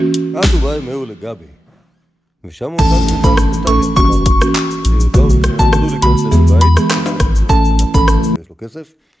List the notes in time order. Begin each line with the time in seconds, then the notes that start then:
0.00 E3 A#3 C#4 F#4
0.14 closed hi-hat
0.43 kick, snare
2.78 A1 E3 A3 C#4 A4 A5, kick, crash, impact, shaker
2.94 shaker
3.08 closed hi-hat, shaker
3.23 G#1 E3 A3 C#4 A4 B5, kick, shaker
3.37 cross-stick, shaker
3.53 shaker
3.67 A1 E3 A3 C#4 A4 C#6, closed hi-hat, shaker
3.82 shaker
3.96 F#1 E3 A#3 C#4 F#4 C#6, kick, shaker
4.12 shaker
4.26 kick, closed hi-hat, shaker
4.41 E3 A#3 C#4 F#4, cross-stick, shaker
4.55 clap, shaker
4.71 shaker
4.85 A#1, closed hi-hat, shaker
5.00 shaker
5.14 B1 D3 A3 B3 F#4, kick, shaker
5.30 shaker
5.43 cross-stick, closed hi-hat, shaker
5.59 A1 D3 A3 B3 F#4 A5, kick, shaker
5.73 cross-stick, shaker
5.88 shaker
6.02 B1 D3 A3 B3 F#4 B5, closed hi-hat, shaker
6.18 shaker
6.31 E2 E3 G#3 B3 G#4, shaker
6.47 shaker
6.61 B5, closed hi-hat, shaker
6.76 E3 G#3 B3 G#4, cross-stick, shaker
6.90 cross-stick, clap, high timbale, shaker
7.06 high timbale, shaker
7.20 G#1, kick, cross-stick, closed hi-hat, shaker
7.35 shaker
7.49 A1 C#3 E3 A3 C#4 E4 A4 A5, kick, shaker
7.65 shaker
7.79 closed hi-hat, shaker
7.94 G#1 E3 A3 C#4 A4 B5, kick, shaker
8.08 cross-stick, shaker
8.24 shaker